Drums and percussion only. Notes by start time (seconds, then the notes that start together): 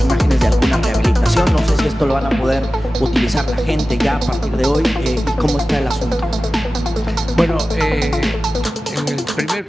0.10 closed hi-hat
0.20 kick, closed hi-hat
0.31 snare, closed hi-hat
0.41 kick, open hi-hat
0.52 closed hi-hat
0.62 kick, snare, closed hi-hat
0.73 closed hi-hat
0.83 open hi-hat
0.94 closed hi-hat
1.04 kick, closed hi-hat
1.15 closed hi-hat
1.26 open hi-hat
1.37 closed hi-hat
1.47 kick, snare, closed hi-hat
1.58 snare, closed hi-hat
1.68 open hi-hat
1.79 snare, closed hi-hat
1.89 tambourine
2.10 tambourine
2.21 tambourine
2.31 snare, tambourine
2.52 tambourine
2.63 tambourine
2.74 tambourine
2.95 tambourine
3.06 tambourine
3.16 snare, tambourine
3.37 tambourine
3.48 tambourine
3.58 tambourine
3.79 tambourine
3.90 tambourine
4.00 snare, tambourine
4.21 tambourine
4.32 tambourine
4.43 tambourine
4.64 tambourine
4.75 tambourine
4.85 snare, tambourine
5.06 tambourine
5.17 tambourine
5.27 tambourine
5.48 tambourine
5.59 tambourine
5.69 snare, tambourine
5.90 tambourine
6.01 tambourine
6.12 tambourine
6.33 tambourine
6.44 tambourine
6.54 snare, tambourine
6.75 tambourine
6.86 tambourine
6.96 tambourine
7.17 tambourine
7.28 tambourine
7.38 snare, tambourine
7.59 tambourine
7.70 tambourine
7.80 tambourine
8.02 tambourine
8.13 tambourine
8.23 snare, tambourine
8.44 tambourine
8.55 tambourine
8.65 clap, closed hi-hat
8.76 closed hi-hat
8.86 open hi-hat
8.97 clap, closed hi-hat
9.07 closed hi-hat
9.18 closed hi-hat
9.28 clap, open hi-hat
9.39 closed hi-hat
9.50 clap, closed hi-hat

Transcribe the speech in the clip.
imágenes de alguna rehabilitación. No sé si esto lo van a poder utilizar la gente ya a partir de hoy eh, y cómo está el asunto. Bueno, eh, en el primer